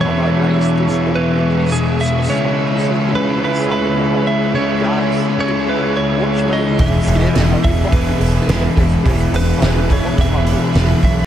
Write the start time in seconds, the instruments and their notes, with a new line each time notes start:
Already playing: string machine G#4 E5 E6
0.01 distorted electric guitar E2 B2, overdriven electric guitar E3 G#3 B3, clean electric guitar C#5, string machine C#6
0.06 distorted electric guitar E3, overdriven electric guitar E4
0.88 distorted electric guitar E2 B2 E3
1.15 overdriven electric guitar E3 G#3 B3 E4, clean electric guitar B4
1.72 clean electric guitar G#4
2.01 clean electric guitar E5
2.28 distorted electric guitar C#3 G#3 C#4, overdriven electric guitar C#3 G#3 C#4, string machine C#5 B5, clean electric guitar C#5
2.32 overdriven electric guitar E4
3.13 distorted electric guitar C#3 G#3 C#4, clean electric guitar B4
3.42 overdriven electric guitar C#3 G#3 C#4 E4, clean electric guitar B4
3.72 clean electric guitar B4
4.27 clean electric guitar E5
4.53 distorted electric guitar C#3 G#3, overdriven electric guitar C#3 G#3 C#4, clean electric guitar C#5
4.57 distorted electric guitar C#4, overdriven electric guitar E4
5.38 distorted electric guitar C#3 G#3 C#4, clean electric guitar C#5
5.67 overdriven electric guitar C#3 G#3 C#4 E4, clean electric guitar B4
5.97 clean electric guitar C#5
6.53 clean electric guitar D#5
6.77 picked electric bass E1, distorted electric guitar E2 B2, overdriven electric guitar E3 G#3 B3, string machine E5 B5, clean electric guitar E5, kick, open hi-hat
6.82 distorted electric guitar E3, overdriven electric guitar E4
7.07 picked electric bass E1, open hi-hat
7.19 clean electric guitar D#5
7.35 picked electric bass E1, snare, open hi-hat
7.62 picked electric bass E1, distorted electric guitar E2 B2 E3, clean electric guitar E5, kick, open hi-hat
7.92 picked electric bass E1, overdriven electric guitar E3 G#3 B3 E4, clean electric guitar B4, kick, open hi-hat
8.20 picked electric bass E1, open hi-hat
8.48 picked electric bass E1, snare, open hi-hat
8.77 picked electric bass E1, kick, open hi-hat
9.04 picked electric bass E1, distorted electric guitar E2 B2 E3, overdriven electric guitar E3 G#3 B3 E4, string machine F#6, kick, open hi-hat
9.33 picked electric bass E1, clean electric guitar B4, open hi-hat
9.62 picked electric bass E1, snare, open hi-hat
9.89 distorted electric guitar E2 B2 E3, clean electric guitar C#5, kick, open hi-hat
10.17 picked electric bass E1, overdriven electric guitar E3 G#3 B3 E4, clean electric guitar E5, kick, open hi-hat
10.47 open hi-hat
10.75 picked electric bass E1, snare, open hi-hat
11.03 picked electric bass B1, clean electric guitar E5, kick, open hi-hat